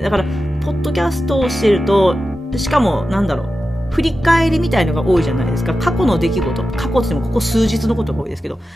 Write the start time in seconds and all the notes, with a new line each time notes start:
Already playing: D2 D3 C4 F4 D5
0.16 D2
1.42 D2
2.52 A1
2.66 A#1 A#2
2.98 A#3
3.62 A4
3.92 F1
4.23 A#1
5.17 A#1
6.42 A#1
6.73 A#1
7.66 D2 D3
7.80 F4
8.15 C4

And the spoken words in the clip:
だから、ポッドキャストをしてると、しかも、なんだろう、振り返りみたいのが多いじゃないですか。過去の出来事。過去ってもここ数日のことが多いですけど、